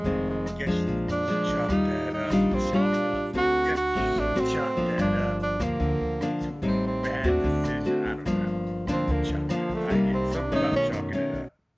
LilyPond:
<<
  \new Staff \with { instrumentName = "Tenor saxophone" } { \time 4/4 \key g \minor \tempo 4 = 146 aes8 aes4 r4 d'4. | ees'4 ees'4 c'8 d'4. | fis'4 fis'4 d'8 c'4. | d'4 d'8 bes2 r8 |
c'8 c'4 d'2 r8 | r4. c'8 bes8 d8 f8 a8 | bes8 c'8 d'8 ees'8 cis'8 r4. | }
  \new Staff \with { instrumentName = "Nylon-string guitar" } { \time 4/4 \key g \minor << { <ees aes c'>4 r8 <f aes d'>4. <f aes d'>4 | <g f'>4 r8 <g d' f'>4 <g d' f'>4. | <a c' fis'>4 r8 <a c' fis'>4 <a c' fis'>4 <f bes d'>8~ | <f bes d'>4. <f bes d'>4. <f bes d'>8 r8 |
<g c' ees'>4. <a c' fis'>4. <a c' fis'>8 r8 | <f bes d'>4. <f bes d'>4. <f bes d'>4 | <g bes ees'>4 r8 <ees a cis'>4. <dis a cis'>8 r8 | } \\ { f,2 bes,2 | ees2 bes,2 | d2 a,2 | g,2 d2 |
a,2 d2 | g,2 d2 | c2 b,2 | } >> }
  \new Staff \with { instrumentName = "Upright bass" } { \clef bass \time 4/4 \key g \minor f,,4. f,8 bes,,8 f,8 r4 | ees,4. bes,,8 bes,,8 bes,,8 r4 | d,4. a,,8 a,,8 a,,8 r4 | g,,4. d,8 d,8 d,8 r4 |
a,,4. ees,8 d,8 a,,8 r4 | g,,4. d,8 d,8 d,8 r4 | c,4. g,8 b,,8 fis,8 r4 | }
  \new DrumStaff \with { instrumentName = "Drums" } \drummode { \time 4/4 <hh bd>8 hh8 <hh ss>8 <hh bd>8 <hh bd>8 <hh ss>8 hh8 <hh bd>8 | <hh bd ss>8 hh8 hh8 <hh bd ss>8 <hh bd>8 hh8 <hh ss>8 <hh bd>8 | <hh bd>8 hh8 <hh ss>8 <hh bd>8 <hh bd>8 <hh ss>8 hh8 <hh bd>8 | <hh bd ss>8 hh8 hh8 <hh bd ss>8 <hh bd>8 hh8 <hh ss>8 <hh bd>8 |
<hh bd>8 hh8 <hh ss>8 <hh bd>8 <hh bd>8 <hh ss>8 hh8 <hh bd>8 | <hh bd ss>8 hh8 hh8 <hh bd ss>8 <hh bd>8 hh8 <hh ss>8 <hh bd>8 | <hh bd>8 hh8 <hh ss>8 <hh bd>8 <hh bd>8 <hh ss>8 hh8 <hh bd>8 | }
>>